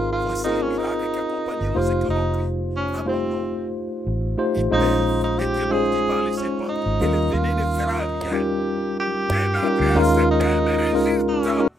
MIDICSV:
0, 0, Header, 1, 4, 480
1, 0, Start_track
1, 0, Tempo, 655738
1, 1528, Time_signature, 4, 2, 24, 8
1, 8549, End_track
2, 0, Start_track
2, 0, Title_t, "Tenor saxophone"
2, 0, Program_c, 0, 66
2, 91, Note_on_c, 0, 65, 86
2, 312, Note_off_c, 0, 65, 0
2, 322, Note_on_c, 0, 63, 93
2, 455, Note_on_c, 0, 61, 80
2, 466, Note_off_c, 0, 63, 0
2, 571, Note_on_c, 0, 63, 81
2, 582, Note_off_c, 0, 61, 0
2, 1302, Note_on_c, 0, 65, 89
2, 1313, Note_off_c, 0, 63, 0
2, 1532, Note_off_c, 0, 65, 0
2, 1537, Note_on_c, 0, 63, 89
2, 1797, Note_off_c, 0, 63, 0
2, 2024, Note_on_c, 0, 61, 83
2, 2240, Note_off_c, 0, 61, 0
2, 2260, Note_on_c, 0, 60, 75
2, 2706, Note_off_c, 0, 60, 0
2, 3464, Note_on_c, 0, 63, 96
2, 3802, Note_off_c, 0, 63, 0
2, 3835, Note_on_c, 0, 63, 86
2, 3942, Note_on_c, 0, 67, 99
2, 3953, Note_off_c, 0, 63, 0
2, 4187, Note_on_c, 0, 68, 115
2, 4198, Note_off_c, 0, 67, 0
2, 4657, Note_off_c, 0, 68, 0
2, 4662, Note_on_c, 0, 61, 77
2, 4880, Note_off_c, 0, 61, 0
2, 4895, Note_on_c, 0, 63, 88
2, 5371, Note_on_c, 0, 65, 88
2, 5382, Note_off_c, 0, 63, 0
2, 5855, Note_on_c, 0, 63, 79
2, 5866, Note_off_c, 0, 65, 0
2, 6097, Note_on_c, 0, 67, 84
2, 6108, Note_off_c, 0, 63, 0
2, 6573, Note_off_c, 0, 67, 0
2, 6585, Note_on_c, 0, 67, 97
2, 7312, Note_on_c, 0, 65, 108
2, 7323, Note_off_c, 0, 67, 0
2, 7539, Note_off_c, 0, 65, 0
2, 7545, Note_on_c, 0, 63, 96
2, 8223, Note_off_c, 0, 63, 0
2, 8260, Note_on_c, 0, 61, 89
2, 8549, Note_off_c, 0, 61, 0
2, 8549, End_track
3, 0, Start_track
3, 0, Title_t, "Tine electric piano"
3, 0, Program_c, 1, 4
3, 0, Control_c, 1, 64, 127
3, 0, Note_on_c, 1, 60, 84
3, 0, Note_on_c, 1, 63, 78
3, 0, Note_on_c, 1, 65, 70
3, 0, Note_on_c, 1, 68, 68
3, 0, Note_on_c, 1, 70, 95
3, 159, Note_off_c, 1, 60, 0
3, 161, Note_off_c, 1, 63, 0
3, 164, Note_off_c, 1, 65, 0
3, 165, Note_off_c, 1, 68, 0
3, 167, Note_off_c, 1, 70, 0
3, 329, Note_on_c, 1, 60, 66
3, 329, Note_on_c, 1, 63, 61
3, 333, Note_on_c, 1, 65, 61
3, 337, Note_on_c, 1, 68, 60
3, 339, Note_on_c, 1, 70, 70
3, 1059, Note_off_c, 1, 60, 0
3, 1059, Note_off_c, 1, 63, 0
3, 1061, Note_off_c, 1, 65, 0
3, 1063, Note_off_c, 1, 68, 0
3, 1064, Note_off_c, 1, 70, 0
3, 1278, Note_on_c, 1, 57, 64
3, 1280, Note_on_c, 1, 63, 59
3, 1282, Note_on_c, 1, 65, 65
3, 1290, Note_on_c, 1, 67, 60
3, 1291, Note_on_c, 1, 72, 76
3, 1296, Control_c, 1, 64, 0
3, 1427, Control_c, 1, 64, 127
3, 2056, Note_off_c, 1, 57, 0
3, 2057, Note_off_c, 1, 63, 0
3, 2058, Note_off_c, 1, 65, 0
3, 2062, Note_off_c, 1, 67, 0
3, 2062, Note_off_c, 1, 72, 0
3, 2239, Note_on_c, 1, 57, 63
3, 2242, Note_on_c, 1, 65, 60
3, 2243, Note_on_c, 1, 63, 57
3, 2249, Note_on_c, 1, 67, 60
3, 2251, Note_on_c, 1, 72, 68
3, 2976, Note_off_c, 1, 57, 0
3, 2977, Note_off_c, 1, 65, 0
3, 2978, Note_off_c, 1, 63, 0
3, 2981, Note_off_c, 1, 67, 0
3, 2982, Note_off_c, 1, 72, 0
3, 3202, Note_on_c, 1, 57, 76
3, 3206, Note_on_c, 1, 63, 65
3, 3207, Note_on_c, 1, 65, 67
3, 3208, Note_on_c, 1, 67, 67
3, 3213, Note_on_c, 1, 72, 87
3, 3394, Note_off_c, 1, 57, 0
3, 3396, Note_off_c, 1, 63, 0
3, 3396, Note_off_c, 1, 65, 0
3, 3396, Note_off_c, 1, 67, 0
3, 3399, Note_off_c, 1, 72, 0
3, 3446, Note_on_c, 1, 56, 89
3, 3450, Note_on_c, 1, 60, 60
3, 3452, Note_on_c, 1, 63, 80
3, 3456, Note_on_c, 1, 65, 78
3, 3458, Note_on_c, 1, 72, 96
3, 3459, Control_c, 1, 64, 0
3, 3495, Note_on_c, 1, 61, 78
3, 3502, Note_off_c, 1, 60, 0
3, 3581, Control_c, 1, 64, 127
3, 4002, Note_off_c, 1, 56, 0
3, 4005, Note_off_c, 1, 63, 0
3, 4007, Note_off_c, 1, 65, 0
3, 4008, Note_off_c, 1, 72, 0
3, 4026, Note_off_c, 1, 61, 0
3, 4166, Note_on_c, 1, 56, 70
3, 4174, Note_on_c, 1, 61, 63
3, 4175, Note_on_c, 1, 63, 62
3, 4176, Note_on_c, 1, 65, 63
3, 4180, Note_on_c, 1, 72, 80
3, 4900, Note_off_c, 1, 56, 0
3, 4904, Note_off_c, 1, 61, 0
3, 4904, Note_off_c, 1, 63, 0
3, 4905, Note_off_c, 1, 65, 0
3, 4907, Note_off_c, 1, 72, 0
3, 5126, Note_on_c, 1, 55, 69
3, 5130, Note_on_c, 1, 61, 60
3, 5131, Note_on_c, 1, 63, 60
3, 5132, Note_on_c, 1, 65, 63
3, 5135, Note_on_c, 1, 70, 75
3, 5141, Control_c, 1, 64, 0
3, 5269, Control_c, 1, 64, 127
3, 5900, Note_off_c, 1, 55, 0
3, 5902, Note_off_c, 1, 61, 0
3, 5902, Note_off_c, 1, 63, 0
3, 5903, Note_off_c, 1, 65, 0
3, 5904, Note_off_c, 1, 70, 0
3, 6085, Note_on_c, 1, 55, 68
3, 6087, Note_on_c, 1, 61, 62
3, 6090, Note_on_c, 1, 63, 59
3, 6092, Note_on_c, 1, 65, 55
3, 6097, Note_on_c, 1, 70, 70
3, 6817, Note_off_c, 1, 55, 0
3, 6818, Note_off_c, 1, 61, 0
3, 6819, Note_off_c, 1, 63, 0
3, 6820, Note_off_c, 1, 65, 0
3, 6823, Note_off_c, 1, 70, 0
3, 7044, Note_on_c, 1, 55, 75
3, 7047, Note_on_c, 1, 61, 68
3, 7050, Note_on_c, 1, 63, 64
3, 7052, Note_on_c, 1, 65, 65
3, 7053, Note_on_c, 1, 70, 79
3, 7232, Note_off_c, 1, 55, 0
3, 7234, Note_off_c, 1, 61, 0
3, 7235, Note_off_c, 1, 63, 0
3, 7236, Note_off_c, 1, 65, 0
3, 7237, Note_off_c, 1, 70, 0
3, 7282, Note_on_c, 1, 56, 88
3, 7287, Note_on_c, 1, 61, 80
3, 7289, Note_on_c, 1, 63, 85
3, 7290, Note_on_c, 1, 65, 89
3, 7294, Note_on_c, 1, 70, 100
3, 7297, Control_c, 1, 64, 0
3, 7430, Control_c, 1, 64, 127
3, 7835, Note_off_c, 1, 56, 0
3, 7837, Note_off_c, 1, 61, 0
3, 7838, Note_off_c, 1, 63, 0
3, 7839, Note_off_c, 1, 65, 0
3, 7841, Note_off_c, 1, 70, 0
3, 8001, Note_on_c, 1, 56, 74
3, 8004, Note_on_c, 1, 61, 67
3, 8008, Note_on_c, 1, 63, 63
3, 8012, Note_on_c, 1, 65, 68
3, 8018, Note_on_c, 1, 70, 81
3, 8375, Note_off_c, 1, 56, 0
3, 8376, Note_off_c, 1, 61, 0
3, 8378, Note_off_c, 1, 63, 0
3, 8380, Note_off_c, 1, 65, 0
3, 8383, Note_off_c, 1, 70, 0
3, 8480, Note_on_c, 1, 56, 69
3, 8482, Note_on_c, 1, 61, 69
3, 8484, Note_on_c, 1, 63, 66
3, 8490, Note_on_c, 1, 65, 62
3, 8493, Note_on_c, 1, 70, 82
3, 8549, Note_off_c, 1, 56, 0
3, 8549, Note_off_c, 1, 61, 0
3, 8549, Note_off_c, 1, 63, 0
3, 8549, Note_off_c, 1, 65, 0
3, 8549, Note_off_c, 1, 70, 0
3, 8549, End_track
4, 0, Start_track
4, 0, Title_t, "Fingered electric bass"
4, 0, Program_c, 2, 33
4, 0, Note_on_c, 2, 32, 86
4, 904, Note_off_c, 2, 32, 0
4, 1176, Note_on_c, 2, 31, 75
4, 1269, Note_off_c, 2, 31, 0
4, 1289, Note_on_c, 2, 29, 80
4, 1490, Note_off_c, 2, 29, 0
4, 1527, Note_on_c, 2, 29, 80
4, 2830, Note_off_c, 2, 29, 0
4, 2976, Note_on_c, 2, 33, 94
4, 3176, Note_off_c, 2, 33, 0
4, 3345, Note_on_c, 2, 33, 73
4, 3436, Note_off_c, 2, 33, 0
4, 3458, Note_on_c, 2, 34, 90
4, 4756, Note_off_c, 2, 34, 0
4, 5021, Note_on_c, 2, 32, 73
4, 5114, Note_off_c, 2, 32, 0
4, 5136, Note_on_c, 2, 39, 89
4, 5336, Note_off_c, 2, 39, 0
4, 5372, Note_on_c, 2, 39, 86
4, 6670, Note_off_c, 2, 39, 0
4, 6808, Note_on_c, 2, 43, 89
4, 7010, Note_off_c, 2, 43, 0
4, 7173, Note_on_c, 2, 38, 78
4, 7267, Note_off_c, 2, 38, 0
4, 7282, Note_on_c, 2, 39, 92
4, 8005, Note_off_c, 2, 39, 0
4, 8005, Note_on_c, 2, 37, 91
4, 8549, Note_off_c, 2, 37, 0
4, 8549, End_track
0, 0, End_of_file